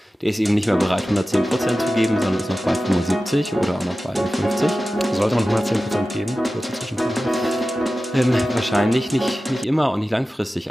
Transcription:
0.45 closed hi-hat
0.63 closed hi-hat
0.71 B3 E4 F#4 D#5
0.80 snare, closed hi-hat
0.98 snare, closed hi-hat
1.08 snare
1.16 closed hi-hat
1.32 B3 E4 F#4 D#5, closed hi-hat
1.43 snare
1.51 snare, closed hi-hat
1.59 B3 E4 F#4 D#5
1.69 snare, closed hi-hat
1.77 B3 E4 F#4 E5, snare
1.87 closed hi-hat
1.96 snare
2.04 closed hi-hat
2.11 B3 E4 F#4
2.16 D#5
2.22 snare, closed hi-hat
2.32 snare
2.39 closed hi-hat
2.49 snare
2.57 closed hi-hat
2.64 B3 E4 F#4, snare
2.69 D#5
2.74 closed hi-hat
2.84 snare
2.92 snare, closed hi-hat, open hi-hat
3.02 closed hi-hat
3.09 G#3 F4 F#4 D#5, closed hi-hat
3.28 closed hi-hat
3.45 closed hi-hat
3.54 G#3 F4 F#4 C#5
3.63 snare, closed hi-hat
3.80 snare, closed hi-hat
3.90 snare
3.98 closed hi-hat
4.15 G#3 F4 F#4 C#5, closed hi-hat
4.25 snare
4.33 snare, closed hi-hat
4.42 G#3 F4 F#4 C#5
4.51 snare, closed hi-hat
4.59 G#3 F4 F#4 D#5, snare
4.68 closed hi-hat
4.79 snare
4.86 closed hi-hat
4.93 G#3 F4 F#4
4.99 C#5
5.04 snare, closed hi-hat
5.14 snare
5.21 closed hi-hat
5.31 snare
5.39 closed hi-hat
5.46 G#3 F4 F#4, snare
5.51 C#5
5.57 closed hi-hat
5.66 snare
5.75 snare, closed hi-hat, open hi-hat
5.84 closed hi-hat
5.91 G#3 F4 F#4 D#5, closed hi-hat
6.10 closed hi-hat
6.28 closed hi-hat
6.36 B3 E4 F#4 D#5
6.45 snare, closed hi-hat
6.62 snare, closed hi-hat
6.73 snare
6.81 closed hi-hat
6.97 B3 E4 F#4 D#5, closed hi-hat
7.09 snare
7.15 snare, closed hi-hat
7.24 B3 E4 F#4 D#5
7.33 snare, closed hi-hat
7.42 B3 E4 F#4 E5, snare
7.51 closed hi-hat
7.61 snare
7.68 closed hi-hat
7.76 B3 E4 F#4
7.81 D#5
7.86 snare, closed hi-hat
7.96 snare
8.04 closed hi-hat
8.14 snare
8.22 closed hi-hat
8.29 B3 E4 F#4, snare
8.34 D#5
8.39 closed hi-hat
8.49 snare
8.57 snare, closed hi-hat, open hi-hat
8.67 closed hi-hat
8.73 G#3 F4 F#4 D#5, closed hi-hat
8.91 closed hi-hat
9.10 closed hi-hat
9.18 G#3 F4 F#4 C#5
9.28 snare, closed hi-hat
9.45 snare, closed hi-hat
9.55 snare

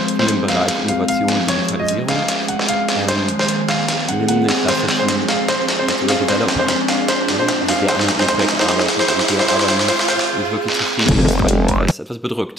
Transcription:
Already playing: F3 G#3 C4 G#4, riser
0.08 closed hi-hat
0.19 C5, snare
0.28 closed hi-hat
0.48 F5, snare, closed hi-hat
0.68 snare, closed hi-hat
0.88 F5, closed hi-hat
1.08 F5, closed hi-hat
1.28 snare, closed hi-hat
1.48 C#4 C#5, snare, closed hi-hat
1.68 closed hi-hat
1.79 D#5
1.88 closed hi-hat
2.08 F5, snare, closed hi-hat
2.28 snare, closed hi-hat
2.48 F#5, closed hi-hat
2.59 snare
2.68 F5, closed hi-hat
2.88 snare, closed hi-hat
3.08 D#3 C4 C5, snare, closed hi-hat
3.28 closed hi-hat
3.39 C5, snare
3.48 closed hi-hat
3.68 F5, snare, closed hi-hat
3.88 snare, closed hi-hat
4.08 F#5, closed hi-hat
4.28 F#5, closed hi-hat
4.49 snare, closed hi-hat
4.68 F3 C5, snare, closed hi-hat
4.88 snare, closed hi-hat
4.99 C5
5.08 snare, closed hi-hat
5.28 F5, snare, closed hi-hat
5.48 C5, snare, closed hi-hat
5.68 snare, closed hi-hat
5.79 C5
5.88 snare, closed hi-hat
6.08 F5, snare, open hi-hat
6.28 C5, snare, closed hi-hat
6.48 snare, closed hi-hat
6.59 C5
6.68 snare, closed hi-hat
6.88 F5, snare, closed hi-hat
7.08 C5, snare, closed hi-hat
7.28 snare, closed hi-hat
7.39 C5
7.48 snare, closed hi-hat
7.68 F5, snare, open hi-hat
7.88 G#3 C#4 G#4 C5, snare, closed hi-hat
7.99 snare
8.08 snare, closed hi-hat
8.19 C5, snare
8.28 C5, snare, closed hi-hat
8.39 snare
8.48 snare, closed hi-hat
8.59 C5, snare
8.68 C5, snare, closed hi-hat
8.79 snare
8.88 snare, closed hi-hat
8.99 C5, snare
9.08 C5, snare, closed hi-hat
9.19 snare
9.28 snare, open hi-hat
9.39 C5, snare
9.48 D#3 C4 C5, snare, closed hi-hat
9.59 snare
9.68 C5, snare, closed hi-hat
9.79 snare
9.88 C5, snare, closed hi-hat
9.99 snare
10.08 C5, snare, closed hi-hat
10.19 snare
10.68 snare
10.79 snare
10.99 snare
11.08 F1 F3 G#3 C4 G#4, kick, closed hi-hat, crash, impact
11.28 F1, closed hi-hat
11.39 kick
11.48 F1, closed hi-hat
11.68 kick, closed hi-hat
11.88 snare, closed hi-hat

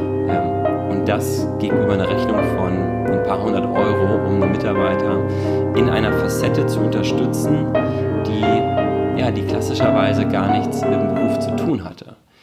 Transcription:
Already playing: C1 C2 G3 C4 D#4 D#5
0.29 C1 C2 F5
0.65 G3 C4 D#4 D#5
1.03 C1 C2
1.37 G3 C4 D#4
1.70 D1 D2 B4
2.05 G3 B3 F4 C5
2.34 D#5
2.38 D1 D2 D5
2.74 G3 B3 F4
3.05 D1 D2 B4
3.43 G3 B3 F4
3.75 C1 C2 C5
4.10 G3 C4 D#4
4.42 C1 C2 D5
4.75 G3 C4 D#4 C5
5.10 C1 C2
5.44 G3 C4 D#4
5.75 D#1 D#2 G4
6.08 G3 C4 D#4 A#4
6.41 D#1 D#2 C5
6.76 G3 C4 D#4
7.10 D#1 D#2
7.44 G3 C4 D#4
7.75 C1 C2 D#5
8.10 G3 A3 D#4
8.43 C1 C2 F5
8.77 G3 A3 D#4 D#5
9.13 C1 C2
9.48 G3 A3 D#4
9.80 C#1 C#2 E5
10.16 G3 A#3 G4
10.49 C#1 C#2 F#5
10.83 G3 A#3 G4 E5
11.16 C#1 C#2 E5
11.51 G3 A#3 G4

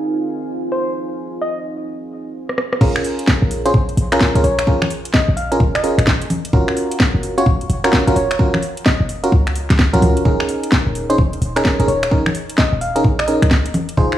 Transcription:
Already playing: C4 D#4 F4 G#4 A#4 C5 F5 G#5
0.72 C5
1.42 D#5
2.49 cross-stick
2.58 cross-stick
2.73 cross-stick
2.81 A#1 C#4 F4 G#4 A#4, kick, crash
2.96 finger snap
3.04 open hi-hat
3.19 closed hi-hat
3.27 kick, snare
3.42 A#1
3.51 open hi-hat
3.65 C#4 F4 G#4 C5, closed hi-hat
3.74 A#1, kick
3.89 closed hi-hat
3.97 A#1, open hi-hat
4.12 C#4 F4 G#4 A#4, finger snap, closed hi-hat
4.21 kick, snare
4.35 C#2 C#4 F4 G#4 A#4, closed hi-hat
4.44 A#1 C#5, open hi-hat
4.59 finger snap, closed hi-hat
4.67 C#4 F4 G#4 A#4, kick
4.82 finger snap, high conga
4.91 open hi-hat
5.05 closed hi-hat
5.14 D#5, kick, snare
5.28 A#1
5.37 F5, open hi-hat
5.52 C#4 F4 G#4 A#4, closed hi-hat
5.60 F1, kick
5.75 D#5, finger snap, closed hi-hat
5.84 C#4 F4 G#4 A#4, open hi-hat
5.98 G#1, finger snap, closed hi-hat
6.07 kick, snare
6.21 F#1, closed hi-hat
6.30 open hi-hat, high conga
6.45 closed hi-hat
6.53 F#1 C#4 F4 F#4 A#4, kick
6.68 finger snap
6.77 open hi-hat
6.91 closed hi-hat
7.00 kick, snare
7.15 F#1
7.23 open hi-hat
7.38 C#4 F4 F#4 C#5, closed hi-hat
7.46 F#1, kick
7.61 closed hi-hat
7.70 F#1, open hi-hat
7.84 C#4 F4 F#4 A#4, finger snap, closed hi-hat
7.93 kick, snare
8.07 A#1 C#4 F4 F#4 A#4, closed hi-hat
8.16 F#1 C#5, open hi-hat
8.31 finger snap, closed hi-hat
8.39 C#4 F4 F#4 A#4, kick
8.54 finger snap, high conga
8.63 open hi-hat
8.77 closed hi-hat
8.86 D#5, kick, snare
9.00 F#1
9.09 open hi-hat
9.24 C#4 F4 F#4 A#4, closed hi-hat
9.32 C#2, kick
9.47 finger snap, closed hi-hat
9.56 open hi-hat
9.70 C#2, finger snap, snare, closed hi-hat
9.79 kick, snare
9.93 C#2 C#4 F4 F#4 A#4, closed hi-hat, high conga
10.02 C#2, open hi-hat, high conga
10.17 F#1, closed hi-hat
10.25 D#1 C#4 D#4 G#4 A#4, kick
10.40 finger snap
10.49 open hi-hat
10.63 closed hi-hat
10.72 kick, snare
10.87 D#1
10.95 open hi-hat
11.10 C#4 D#4 G#4 C5, closed hi-hat
11.18 D#1, kick
11.33 closed hi-hat
11.42 D#1, open hi-hat
11.56 C#4 D#4 G#4 A#4, finger snap, closed hi-hat
11.65 kick, snare
11.79 G#1 C#4 D#4 G#4 A#4, closed hi-hat
11.88 D#1 C#5, open hi-hat
12.03 finger snap, closed hi-hat
12.11 C#4 D#4 G#4 A#4, kick
12.26 finger snap, high conga
12.35 open hi-hat
12.50 closed hi-hat
12.58 D#5, kick, snare
12.73 D#1
12.81 F5, open hi-hat
12.96 C#4 D#4 G#4 A#4, closed hi-hat
13.04 A#1, kick
13.19 D#5, finger snap, closed hi-hat
13.28 C#4 D#4 G#4 A#4, open hi-hat
13.42 C#2, finger snap, closed hi-hat
13.51 kick, snare
13.66 D#1, closed hi-hat
13.74 open hi-hat, high conga
13.89 closed hi-hat
13.97 F1 D#4 F4 G#4 C5, kick
14.12 finger snap

